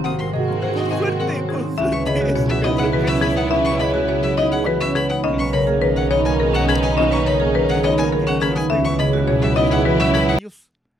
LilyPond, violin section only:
\new Staff \with { instrumentName = "Violin section" } { \time 3/4 \key aes \major \tempo 4 = 104 <c' ges'>2~ <c' ges'>8. r16 | \key cis \dorian <b e'>2.~ | <b e'>2~ <b e'>8. r16 | <cis' dis'>2.~ |
<cis' dis'>2~ <cis' dis'>8. r16 | <b e'>2. | }